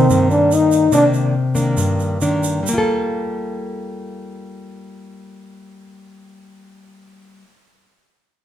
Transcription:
Already playing: C4
0.10 G2 D#3 A#3, shaker
0.31 D4, shaker
0.51 D#4, shaker
0.72 shaker
0.92 C3 D#3 A#3 D4, shaker
1.14 shaker
1.55 D#3 A#3 D4, shaker
1.77 G2, shaker
2.00 shaker
2.21 D#3 A#3 D4, shaker
2.44 shaker
2.63 G3, shaker
2.69 A#3
2.74 F4
2.78 A4

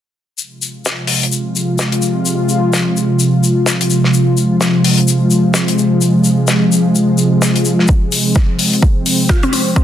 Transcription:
0.38 C3 F3 G#3 F4, shaker
0.62 shaker
0.85 snare, shaker
1.07 open hi-hat
1.23 closed hi-hat
1.32 shaker
1.56 shaker
1.79 snare, shaker
1.92 closed hi-hat
2.02 shaker
2.26 shaker
2.49 shaker
2.73 snare, shaker
2.97 shaker
3.20 shaker
3.44 shaker
3.66 snare, shaker
3.81 closed hi-hat
3.90 shaker
4.04 snare
4.14 shaker
4.37 shaker
4.61 snare, shaker
4.84 open hi-hat
4.98 closed hi-hat
5.08 shaker
5.31 shaker
5.54 snare, shaker
5.68 closed hi-hat
5.78 shaker
6.02 shaker
6.24 shaker
6.48 snare, shaker
6.72 shaker
6.95 shaker
7.18 shaker
7.42 snare, shaker
7.56 closed hi-hat
7.65 shaker
7.79 snare
7.88 C4, kick, shaker
8.12 open hi-hat, shaker
8.35 kick, snare, shaker
8.59 open hi-hat
8.73 closed hi-hat
8.83 kick, shaker
9.06 open hi-hat, shaker
9.29 F4, kick, snare, shaker
9.43 C4, closed hi-hat
9.53 C4, open hi-hat, shaker
9.76 C4, kick, shaker

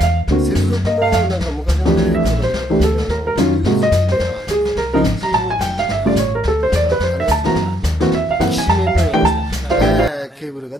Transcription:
0.00 E2 F5, snare, hi-hat pedal
0.27 D2 D3 A#3 C4, brush sweep, snare
0.32 F#4
0.55 F#2, snare, hi-hat pedal
0.73 snare
0.84 G2 D#5, brush sweep, snare
1.02 F5
1.12 F2 F5, snare, hi-hat pedal
1.29 snare
1.40 C2, brush sweep, snare
1.68 D2, snare, hi-hat pedal
1.85 F2 E3 A3 D4 G4, snare
1.96 C2, brush sweep, snare
2.15 E5
2.24 A#1, snare, hi-hat pedal
2.42 C5, snare
2.52 C2, brush sweep, snare
2.70 E3 A3 D4 G4
2.80 D2, snare, hi-hat pedal
2.84 A4
2.98 snare
3.08 D#2 A#4, brush sweep, snare
3.27 A#4
3.36 F2 D#3 F#3 C#4 F4, snare, hi-hat pedal
3.63 G#2 C3 G#3 A#3 F#4, brush sweep, snare
3.81 D#5, snare
3.91 F#2, snare, hi-hat pedal
4.08 C5, snare
4.19 F2, brush sweep, snare
4.36 muted upright bass stroke
4.47 C#2 G#4, snare, hi-hat pedal
4.65 snare
4.76 C2 A#4, brush sweep, snare
4.93 C#3 F3 C4 D#4 A#4
5.03 G#1, snare, hi-hat pedal
5.21 A#5, muted upright bass stroke, snare
5.31 A1 A5, brush sweep, snare
5.50 G#5
5.59 F1 G5, snare, hi-hat pedal
5.77 F5, snare
5.88 G1 E5, brush sweep, snare
6.05 C#3 G3 A3 F4 D5
6.15 A1, snare, hi-hat pedal
6.19 C#5
6.35 A#4
6.43 D2, brush sweep, snare
6.48 A4
6.63 C5
6.72 E2 D5, snare, hi-hat pedal
6.89 B4, snare
7.00 F2 C5, brush sweep, snare
7.20 E5
7.28 D2 A5, snare, hi-hat pedal
7.44 E3 A#3 C4 F#4 A#5, snare
7.55 F#2, brush sweep, snare
7.84 D#2, snare, hi-hat pedal
8.00 E3 A#3 C4 F#4, snare
8.11 E2 E5, brush sweep, snare
8.29 F5, muted upright bass stroke
8.39 F#2 E3 A#3 C4 E4 F#5, snare, hi-hat pedal
8.56 G#5, muted upright bass stroke, snare
8.67 F2 A5, brush sweep, snare
8.87 F5
8.95 E2 E5, snare, hi-hat pedal
9.12 E3 A3 D4 G4 G5, muted upright bass stroke
9.22 D2 A5, brush sweep, snare
9.50 C2, snare, hi-hat pedal
9.69 F4 C5 D5 F5, snare
9.78 A1 E3 A3 D4 G4 G5, brush sweep, snare
9.82 D5 E5
9.98 F4 C5 D5 F5

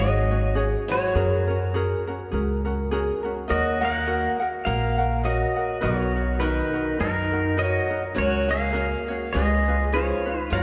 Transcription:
Already playing: G#1 C#4 F#4 G#4
0.00 F#3 F#4 C#5 D#5
0.31 C#4 F#4 C#5
0.55 C#4 F#4 G#4 C#5
0.88 F#3 C#4 F#4 C#5
0.93 F#4
1.15 F#2 C#4 F#4 G#4 A#4
1.47 C#4 F#4 A#4
1.74 C#4 F#4 G#4 A#4
2.07 C#4 F#4 A#4
2.31 C#2 C#4 F#4 G#4 A#4
2.65 C#4 F#4 A#4
2.91 C#4 F#4 G#4 A#4
3.23 C#4 F#4 A#4
3.48 D#2 F#3 F#4 A#4 D#5 F#5
3.81 A#3 F#4 A#4 F#5
4.06 F#4 A#4 D#5 F#5
4.40 F#4 A#4 F#5
4.65 A#1 A#3 F#4 A#4 D#5 F5 F#5
4.98 F#4 A#4 F#5
5.24 F#3 F#4 A#4 D#5 F#5
5.56 F#4 A#4 F#5
5.81 B1 F#3 D#4 F#4 A#4 B4 C#5
5.85 F#4
6.15 D#4 F#4 A#4
6.39 D#3 D#4 F#4 A#4 B4
6.73 D#4 F#4 A#4
6.97 F#2 D#3 D#4 F#4 A#4 B4
7.03 D#4
7.31 D#4 F#4 A#4
7.57 F#3 D#4 F#4 A#4 B4 D#5
7.62 F#4
7.90 D#4 F#4 A#4
8.15 C#2 F#3 C#4 F#4 A#4 C#5
8.21 F#4
8.48 A#3 C#4 F#4 C#5 F5
8.54 G#4
8.73 C#4 F#4 A#4 C#5
9.08 C#4 F#4 C#5
9.33 C#2 G#3 C#4 F4 G#4 B4 D#5
9.68 C#4 F4 B4
9.92 F3 C#4 F4 G#4 B4 C#5
9.96 F4
10.26 C#4 F4 B4
10.35 D#3
10.41 B4
10.50 F#2 A#3 F4 F#4 A#4 C#5 F#5
10.55 A#4

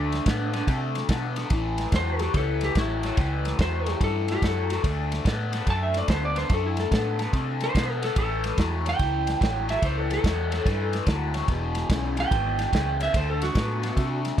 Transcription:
Already playing: D2 D3 A3 D4
0.12 snare, ride
0.26 A2 D3 B3, kick, snare, ride
0.53 D3 B3, snare, ride
0.67 C3 D3 A3, kick, snare, ride
0.95 snare, ride
1.09 B2 D3 B3, kick, snare, ride
1.36 D3 B3, snare, ride
1.50 A1 A2 E3, kick, snare, ride
1.78 snare, ride
1.92 E2 A2 F#3 C5, kick, snare, ride
2.19 A2 F#3 G4, snare, ride
2.34 C#2 A2 E3 A4, kick, snare, ride
2.61 G4, snare, ride
2.75 A1 A2 F#3 E4, kick, snare, ride
3.03 A2 F#3, snare, ride
3.17 C#2 A2 E3, kick, snare, ride
3.45 snare, ride
3.59 E2 A2 F#3 C5, kick, snare, ride
3.86 A2 F#3 G4, snare, ride
4.00 G2 A2 E3 A4, kick, snare, ride
4.28 G4, snare, ride
4.41 F#2 A2 F#3 A4, kick, snare, ride
4.69 A2 F#3, snare, ride
4.83 D2 D3 A3, kick, snare, ride
5.12 snare, ride
5.25 A2 D3 B3, kick, snare, ride
5.52 D3 B3, snare, ride
5.66 F#2 D3 A3 A5, kick, snare, ride
5.83 E5
5.94 D5, snare, ride
6.08 D2 D3 B3 C5, kick, snare, ride
6.25 D5
6.35 D3 B3 C5, snare, ride
6.50 F#2 D3 A3, kick, snare, ride
6.54 A4
6.66 E4
6.77 A4, snare, ride
6.91 A2 D3 B3 A4, kick, snare, ride
7.19 D3 B3, snare, ride
7.33 C3 D3 A3, kick, snare, ride
7.61 C5, snare, ride
7.75 B2 D3 B3, kick, snare, ride
7.92 A4
8.02 D3 B3 A4, snare, ride
8.16 A1 A2 E3 A4, kick, snare, ride
8.44 snare, ride
8.58 E2 A2 F#3, kick, snare, ride
8.85 A2 F#3, snare, ride
8.89 G5
8.99 C#2 A2 E3, kick, snare, ride
9.27 snare, ride
9.40 A1 A2 F#3, kick, snare, ride
9.68 A2 F#3 E5, snare, ride
9.82 C#2 A2 E3 C5, kick, snare, ride
9.98 A4
10.11 A4, snare, ride
10.23 E2 A2 F#3, kick, snare, ride
10.50 A2 F#3, snare, ride
10.64 G2 A2 E3, kick, snare, ride
10.93 snare, ride
11.06 D2 A2 F#3, kick, snare, ride
11.34 A2 F#3, snare, ride
11.48 E1 E2 B2, kick, snare, ride
11.75 snare, ride
11.90 B1 E2 C#3, kick, snare, ride
12.17 E2 C#3 G5, snare, ride
12.31 G#1 E2 B2, kick, snare, ride
12.59 snare, ride
12.72 C#2 E2 C#3, kick, snare, ride
13.00 E2 C#3 E5, snare, ride
13.14 D2 D3 A3 C5, kick, snare, ride
13.30 A4
13.42 F#4, snare, ride
13.55 A2 D3 B3, kick, snare, ride
13.81 D3 B3, snare, ride
13.96 C3 D3 A3, kick, snare, ride
14.25 snare, ride

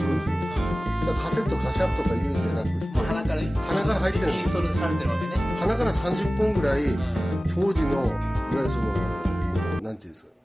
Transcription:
Already playing: F2 D#3 G3 A3 C4 D#4
0.00 G4
0.12 D#3
0.25 F2 A4, muted clean electric guitar stroke, closed hi-hat, low conga, claves, shekere
0.42 F3, muted clean electric guitar stroke, closed hi-hat
0.55 F1 D#3 G3 A3 C4 D#4 F4, kick, closed hi-hat, shekere
0.71 F3, muted clean electric guitar stroke
0.85 A1, closed hi-hat, high conga, claves, shekere
1.01 D#3 A3 C4, snare, closed hi-hat
1.15 G3 A3 C4 D#4, muted clean electric guitar stroke, kick, snare, closed hi-hat, shekere
1.31 D#3, muted clean electric guitar stroke, snare, high conga, low conga, claves
1.46 C2 G3 A4, open hi-hat, low conga, shekere
1.62 muted clean electric guitar stroke, high conga
1.75 A1 G3 A3 C4 D#4, muted clean electric guitar stroke, closed hi-hat, claves, shekere
1.92 muted clean electric guitar stroke, kick
2.05 F2 D#3 A3 C4, kick, snare, closed hi-hat, shekere
2.21 muted clean electric guitar stroke, kick, snare, claves
2.34 D#3 F3 G3 A3 C4 D#4 F5, closed hi-hat, high conga, shekere
2.52 D#3
2.64 F2 A5, muted clean electric guitar stroke, snare, closed hi-hat, low conga, claves, shekere
2.81 F3, muted clean electric guitar stroke, snare, closed hi-hat
2.94 F1 D#3 G3 A3 C4 D#4, kick, closed hi-hat, high conga, shekere
3.11 A3, muted clean electric guitar stroke
3.25 A1, kick, closed hi-hat, high conga, claves, shekere
3.41 D#3 A3 C4, snare, closed hi-hat
3.54 G3 A3 C4 D#4 F4, muted clean electric guitar stroke, kick, closed hi-hat, high conga, shekere
3.71 D#3, muted clean electric guitar stroke, high conga, low conga, claves
3.84 C2 D#3 G4, open hi-hat, high conga, low conga, shekere
4.01 muted clean electric guitar stroke, closed hi-hat, high conga
4.14 A1 F3 G3 A3 C4 D#4 A4, closed hi-hat, high conga, claves, shekere
4.32 muted clean electric guitar stroke
4.45 F2 D#3 A3 C4 D5, kick, snare, closed hi-hat, shekere
4.61 muted clean electric guitar stroke, kick, snare, closed hi-hat, claves
4.74 D#3 F3 G3 A3 C4 D4 C5, closed hi-hat, high conga, shekere
4.91 D#3
5.05 F2 C5, muted clean electric guitar stroke, closed hi-hat, high conga, low conga, claves, shekere
5.21 F3, muted clean electric guitar stroke, closed hi-hat
5.33 F1 D#3 G3 A3 C4 D#4, kick, closed hi-hat, high conga, shekere
5.38 A4
5.51 F3, muted clean electric guitar stroke
5.64 A1, snare, closed hi-hat, high conga, claves, shekere
5.69 G4
5.81 D#3 A3 C4, closed hi-hat
5.86 A4
5.95 G3 A3 C4 F4, muted clean electric guitar stroke, kick, closed hi-hat, high conga, shekere
6.11 D#3, muted clean electric guitar stroke, snare, high conga, claves
6.24 C2 G3, open hi-hat, low conga, shekere
6.41 muted clean electric guitar stroke, high conga
6.55 A1 F3 G3 A3 C4 F4, closed hi-hat, claves, shekere
6.71 muted clean electric guitar stroke, kick, snare
6.85 F2 D#3 A3 G5, muted clean electric guitar stroke, kick, snare, closed hi-hat, shekere
7.01 muted clean electric guitar stroke, kick, claves
7.15 D#3 G3 A3 C4 D#4 F5, muted clean electric guitar stroke, closed hi-hat, high conga, shekere
7.32 D#3 D#5
7.45 F2, muted clean electric guitar stroke, closed hi-hat, low conga, claves, shekere
7.62 F3, muted clean electric guitar stroke, closed hi-hat
7.75 F1 D#3 G3 A3 C4 D#4 F4, kick, closed hi-hat, high conga, shekere
7.92 F3, muted clean electric guitar stroke
8.04 A1 D#4, kick, snare, closed hi-hat, high conga, claves, shekere
8.21 A3 C4, closed hi-hat
8.35 G3 A3 C4 D#4, muted clean electric guitar stroke, kick, closed hi-hat, high conga, shekere
8.51 D#3, muted clean electric guitar stroke, high conga, low conga, claves
8.65 C2 G3 F4, open hi-hat, high conga, low conga, shekere
8.81 muted clean electric guitar stroke, closed hi-hat, high conga
8.94 A1 F3 G3 A3 C4 D#4, closed hi-hat, high conga, claves, shekere
9.12 muted clean electric guitar stroke
9.25 F2 D#3 A3 C4, muted clean electric guitar stroke, kick, snare, closed hi-hat, shekere
9.41 muted clean electric guitar stroke, kick, snare, closed hi-hat, claves
9.54 D#3 F3 G3 A3 C4 D#4 G4, closed hi-hat, high conga, shekere
9.72 D#3

